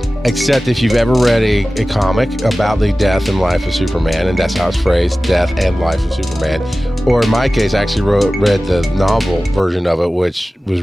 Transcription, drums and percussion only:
0.03 kick loud
0.03 closed hi-hat medium
0.28 closed hi-hat medium
0.40 claves medium
0.53 snare loud
0.53 closed hi-hat medium
0.78 kick loud
0.90 closed hi-hat medium
0.90 claves medium
0.94 closed hi-hat medium
0.98 closed hi-hat soft
1.15 closed hi-hat soft
1.17 closed hi-hat medium
1.20 closed hi-hat medium
1.22 closed hi-hat medium
1.25 snare loud
1.25 closed hi-hat medium
1.52 kick loud
1.52 claves medium
1.77 closed hi-hat medium
2.02 kick loud
2.02 closed hi-hat medium
2.39 closed hi-hat medium
2.51 snare loud
2.76 kick loud
3.01 closed hi-hat medium
3.13 claves medium
3.26 snare loud
3.26 closed hi-hat medium
3.50 kick loud
3.50 closed hi-hat soft
3.50 claves soft
3.54 claves soft
3.57 claves soft
3.60 claves soft
3.63 claves soft
3.66 claves soft
3.69 claves soft
3.72 claves soft
3.88 closed hi-hat medium
4.00 kick loud
4.12 closed hi-hat loud
4.37 claves medium
4.50 closed hi-hat soft
4.56 snare loud
4.74 kick loud
4.74 closed hi-hat medium
4.87 claves medium
5.11 closed hi-hat soft
5.24 snare loud
5.49 kick soft
5.49 claves soft
5.57 kick medium
5.61 closed hi-hat medium
5.65 kick medium
5.92 closed hi-hat medium
5.98 kick loud
6.23 closed hi-hat medium
6.27 closed hi-hat medium
6.31 closed hi-hat medium
6.35 closed hi-hat soft
6.40 closed hi-hat soft
6.44 closed hi-hat soft
6.73 kick loud
6.73 closed hi-hat medium
6.97 closed hi-hat soft
7.10 kick medium
7.10 claves medium
7.22 snare loud
7.35 closed hi-hat medium
7.47 kick loud
7.47 claves soft
7.50 claves soft
7.53 claves soft
7.56 closed hi-hat medium
7.56 claves soft
7.97 kick loud
7.97 closed hi-hat soft
8.21 closed hi-hat medium
8.34 claves medium
8.46 snare loud
8.46 closed hi-hat soft
8.71 kick loud
8.83 closed hi-hat medium
8.83 claves medium
9.08 closed hi-hat medium
9.20 snare loud
9.45 kick medium
9.45 closed hi-hat soft
9.45 claves soft

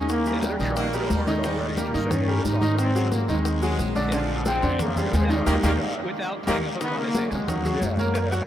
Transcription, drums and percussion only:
0.09 high bongo medium
0.09 long guiro medium
0.09 maracas medium
0.26 high bongo soft
0.26 high conga soft
0.26 maracas medium
0.42 high bongo medium
0.42 high conga medium
0.42 short guiro medium
0.42 maracas medium
0.60 high bongo soft
0.60 high conga soft
0.60 short guiro medium
0.60 maracas soft
0.76 high bongo medium
0.76 high conga soft
0.76 long guiro medium
0.76 maracas medium
0.93 high bongo soft
0.93 high conga soft
0.93 maracas medium
1.10 high bongo soft
1.10 low bongo medium
1.10 high conga medium
1.10 short guiro medium
1.10 maracas medium
1.27 high conga medium
1.27 short guiro medium
1.27 maracas soft
1.44 high bongo medium
1.44 long guiro medium
1.44 maracas medium
1.60 high bongo soft
1.60 high conga soft
1.77 high bongo medium
1.77 high conga medium
1.77 short guiro medium
1.77 maracas medium
1.94 high bongo soft
1.94 high conga soft
1.94 short guiro medium
1.94 maracas soft
2.10 high bongo medium
2.10 high conga soft
2.10 low conga medium
2.10 long guiro medium
2.10 maracas medium
2.28 high bongo soft
2.28 high conga soft
2.45 high bongo soft
2.45 low bongo medium
2.45 high conga medium
2.45 short guiro medium
2.45 maracas medium
2.61 high conga medium
2.61 short guiro medium
2.61 maracas soft
2.78 high bongo medium
2.78 high conga soft
2.78 long guiro medium
2.78 maracas medium
2.95 high bongo soft
2.95 high conga soft
2.95 maracas medium
3.12 high bongo medium
3.12 high conga medium
3.12 short guiro medium
3.12 maracas medium
3.28 high bongo soft
3.28 high conga soft
3.28 short guiro medium
3.28 maracas soft
3.45 high bongo medium
3.45 high conga soft
3.45 long guiro medium
3.45 maracas medium
3.62 high bongo soft
3.62 high conga soft
3.62 maracas medium
3.79 high bongo soft
3.79 low bongo medium
3.79 high conga medium
3.79 short guiro medium
3.79 maracas medium
3.95 high conga medium
3.95 short guiro medium
3.95 maracas soft
4.12 high bongo medium
4.12 high conga soft
4.12 long guiro medium
4.12 maracas medium
4.29 high bongo soft
4.29 high conga soft
4.45 high bongo medium
4.45 high conga loud
4.45 short guiro medium
4.45 maracas medium
4.62 high bongo soft
4.62 high conga soft
4.62 short guiro medium
4.62 maracas soft
4.79 high bongo medium
4.79 high conga soft
4.79 low conga medium
4.79 long guiro medium
4.79 maracas medium
4.96 high bongo soft
4.96 high conga soft
4.96 low conga medium
4.96 maracas medium
5.13 high bongo soft
5.13 low bongo medium
5.13 high conga medium
5.13 short guiro medium
5.13 maracas medium
5.29 high conga medium
5.29 short guiro medium
5.29 maracas soft
5.46 high bongo loud
5.46 high conga loud
5.46 long guiro loud
5.46 maracas loud
5.62 high bongo medium
5.62 high conga loud
5.62 long guiro loud
5.62 maracas loud
6.47 high bongo loud
6.47 high conga loud
6.47 long guiro medium
6.47 maracas loud
6.81 high bongo medium
6.81 high conga soft
6.81 long guiro medium
6.81 maracas medium
6.97 high bongo soft
6.97 high conga soft
7.15 high bongo medium
7.15 high conga medium
7.15 short guiro medium
7.15 maracas medium
7.31 high bongo soft
7.31 high conga soft
7.31 short guiro medium
7.31 maracas soft
7.48 high bongo medium
7.48 high conga soft
7.48 low conga medium
7.48 long guiro medium
7.48 maracas medium
7.65 high bongo soft
7.65 high conga soft
7.65 low conga medium
7.65 maracas medium
7.81 high bongo soft
7.81 low bongo medium
7.81 high conga medium
7.81 short guiro medium
7.81 maracas medium
7.97 high conga medium
7.97 short guiro medium
7.97 maracas soft
8.15 high bongo medium
8.15 high conga soft
8.15 long guiro medium
8.15 maracas medium
8.32 high bongo soft
8.32 high conga soft
8.32 maracas medium

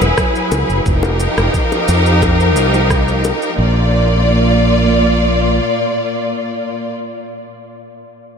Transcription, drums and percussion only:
0.01 high bongo medium
0.01 cabasa soft
0.18 kick loud
0.18 cross-stick medium
0.18 cabasa soft
0.36 cabasa soft
0.52 high bongo medium
0.52 cabasa medium
0.70 cabasa soft
0.86 kick loud
0.86 cabasa soft
1.03 high bongo medium
1.03 cabasa soft
1.20 cabasa medium
1.38 cross-stick medium
1.38 cabasa soft
1.54 kick medium
1.54 cabasa soft
1.72 high bongo medium
1.72 cabasa soft
1.88 cabasa medium
2.06 cabasa soft
2.22 kick medium
2.22 high bongo medium
2.22 cabasa soft
2.40 cabasa soft
2.56 cabasa medium
2.74 high bongo medium
2.74 cabasa soft
2.90 kick loud
2.90 cross-stick medium
2.90 cabasa soft
3.08 cabasa soft
3.24 high bongo medium
3.24 cabasa medium
3.42 cabasa soft

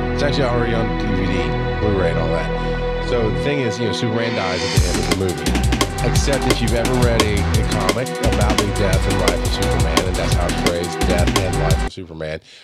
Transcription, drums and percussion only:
4.76 kick loud
4.76 closed hi-hat medium
4.76 crash loud
4.85 snare soft
4.85 shaker soft
4.94 snare soft
4.94 closed hi-hat medium
4.94 shaker medium
5.03 snare medium
5.03 closed hi-hat soft
5.11 snare loud
5.11 closed hi-hat medium
5.11 closed hi-hat loud
5.20 closed hi-hat soft
5.20 shaker soft
5.29 closed hi-hat medium
5.29 shaker medium
5.38 closed hi-hat soft
5.46 snare soft
5.46 closed hi-hat medium
5.55 snare medium
5.55 closed hi-hat soft
5.55 shaker soft
5.64 kick loud
5.64 closed hi-hat medium
5.64 shaker medium
5.72 snare medium
5.81 snare loud
5.81 closed hi-hat loud
5.90 snare soft
5.90 shaker soft
5.98 closed hi-hat medium
5.98 shaker medium
6.15 kick loud
6.15 closed hi-hat medium
6.15 closed hi-hat loud
6.24 snare medium
6.24 shaker soft
6.33 snare soft
6.33 closed hi-hat medium
6.33 shaker medium
6.41 snare medium
6.41 closed hi-hat soft
6.50 snare loud
6.50 closed hi-hat medium
6.50 closed hi-hat loud
6.59 closed hi-hat soft
6.59 shaker soft
6.68 kick medium
6.68 closed hi-hat medium
6.68 open hi-hat medium
6.68 shaker medium
6.76 closed hi-hat soft
6.85 snare soft
6.85 closed hi-hat medium
6.85 open hi-hat medium
6.94 snare soft
6.94 closed hi-hat soft
6.94 shaker soft
7.02 kick loud
7.02 closed hi-hat medium
7.02 shaker medium
7.19 snare loud
7.19 closed hi-hat loud
7.19 closed hi-hat medium
7.28 kick medium
7.28 shaker soft
7.37 snare loud
7.37 closed hi-hat medium
7.37 shaker medium
7.46 snare soft
7.54 kick loud
7.54 closed hi-hat medium
7.54 closed hi-hat loud
7.63 snare soft
7.63 shaker soft
7.71 snare soft
7.71 closed hi-hat medium
7.71 shaker medium
7.80 snare medium
7.80 closed hi-hat soft
7.89 snare loud
7.89 closed hi-hat medium
7.98 closed hi-hat soft
7.98 shaker soft
8.06 closed hi-hat medium
8.06 shaker medium
8.15 closed hi-hat soft
8.23 snare soft
8.23 closed hi-hat medium
8.32 snare soft
8.32 closed hi-hat soft
8.32 shaker soft
8.41 kick loud
8.41 closed hi-hat medium
8.41 shaker medium
8.50 snare medium
8.58 snare loud
8.58 closed hi-hat medium
8.67 snare soft
8.67 shaker soft
8.76 closed hi-hat medium
8.76 shaker medium
8.93 kick loud
8.93 closed hi-hat medium
9.02 snare medium
9.02 shaker soft
9.10 snare soft
9.10 closed hi-hat medium
9.10 shaker medium
9.19 snare soft
9.19 closed hi-hat soft
9.28 snare loud
9.28 closed hi-hat medium
9.36 closed hi-hat soft
9.36 shaker soft
9.45 kick medium
9.45 closed hi-hat medium
9.45 open hi-hat medium
9.45 shaker medium
9.54 closed hi-hat soft
9.62 snare loud
9.62 snare soft
9.62 closed hi-hat medium
9.71 snare soft
9.71 closed hi-hat soft
9.71 shaker soft
9.80 kick loud
9.80 closed hi-hat medium
9.80 shaker medium
9.89 snare soft
9.97 snare loud
9.97 closed hi-hat medium
10.05 kick medium
10.05 snare medium
10.05 shaker soft
10.14 snare loud
10.14 closed hi-hat medium
10.14 shaker medium
10.23 snare loud
10.23 closed hi-hat medium
10.32 kick loud
10.32 closed hi-hat medium
10.40 snare soft
10.40 shaker soft
10.49 snare soft
10.49 closed hi-hat medium
10.49 shaker medium
10.57 snare medium
10.57 closed hi-hat soft
10.66 snare loud
10.66 closed hi-hat medium
10.75 closed hi-hat soft
10.75 shaker soft
10.83 closed hi-hat medium
10.83 shaker medium
10.93 closed hi-hat soft
11.01 snare soft
11.01 closed hi-hat medium
11.10 snare soft
11.10 closed hi-hat soft
11.10 shaker soft
11.18 kick loud
11.18 closed hi-hat medium
11.18 shaker medium
11.27 snare medium
11.36 snare loud
11.36 closed hi-hat medium
11.45 snare soft
11.45 shaker soft
11.53 closed hi-hat medium
11.53 shaker medium
11.71 kick loud
11.71 closed hi-hat medium
11.79 snare medium
11.79 shaker soft

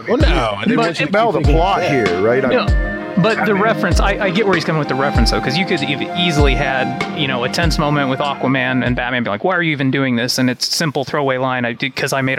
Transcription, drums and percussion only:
0.20 kick loud
0.20 cabasa soft
0.82 cabasa medium
1.44 kick loud
1.44 cabasa medium
2.06 cross-stick medium
2.06 cabasa medium
2.68 kick loud
2.68 cabasa soft
3.30 cabasa medium
3.91 kick loud
3.91 cabasa medium
4.53 cross-stick medium
4.53 cabasa soft
5.15 kick loud
5.15 cabasa soft
5.77 cabasa soft
6.39 kick loud
6.39 cabasa medium
7.01 cross-stick medium
7.01 cabasa soft
7.63 kick loud
7.63 cabasa soft
8.24 cabasa medium
8.86 kick loud
8.86 cabasa soft
9.48 cross-stick medium
9.48 cabasa soft

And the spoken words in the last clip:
Well, no, I didn't But want you to Smell the plot here, right? I- No, but the reference, I, I get where he's coming with the reference though, because you could have easily had you know a tense moment with Aquaman and Batman being like, "Why are you even doing this?" And it's simple throwaway line, "I because I made